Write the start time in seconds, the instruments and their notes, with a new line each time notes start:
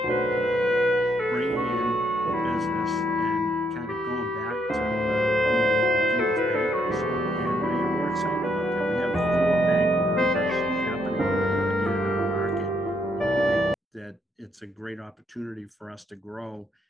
0.04 grand piano B1 F#3 A3
0.08 grand piano D4 F#4, clarinet B4
1.20 clarinet A4
1.50 grand piano B1 F#3 A3
1.54 grand piano D4 F#4, clarinet F#4
2.25 grand piano E2 E3 G3
2.29 grand piano D4 F#4, clarinet E4
3.88 clarinet G4
4.50 clarinet B4
4.69 grand piano D2, clarinet C5
4.89 grand piano A2
5.08 grand piano F#3
5.27 grand piano A3
5.46 grand piano D4
5.65 grand piano E4
5.83 grand piano F#4
6.01 grand piano E4
6.19 grand piano F#4, clarinet A4
6.37 grand piano E4, clarinet B4
6.54 grand piano D4, clarinet A4
6.72 grand piano F#3, clarinet F#4
6.89 grand piano E1 E2, clarinet G4
7.08 grand piano B2
7.25 grand piano G3
7.43 grand piano B2, clarinet F#4
7.61 grand piano D4, clarinet E4
7.81 grand piano F#4
8.02 grand piano D4
8.23 grand piano G3
8.43 grand piano D4, clarinet B4
8.62 grand piano F#4
8.80 grand piano D4
8.98 grand piano G3
9.14 grand piano F1 F2, clarinet D#5
9.33 grand piano C3
9.50 grand piano G3
9.67 grand piano A3
9.84 grand piano C4
10.00 grand piano G4
10.17 grand piano C4, clarinet C5
10.35 grand piano A4, clarinet D5
10.51 grand piano G4, clarinet C5
10.69 grand piano C4
10.86 grand piano A3
11.02 grand piano G3
11.18 grand piano G1 G2, clarinet A#4
11.36 grand piano D3
11.53 grand piano G3
11.69 grand piano A3
11.86 grand piano F4, clarinet G4
12.02 grand piano G4
12.19 grand piano F4
12.36 grand piano G4
12.53 grand piano F4
12.69 grand piano G4
12.86 grand piano F4
13.03 grand piano G3
13.20 grand piano C2, clarinet D5
13.37 grand piano G2
13.54 grand piano E3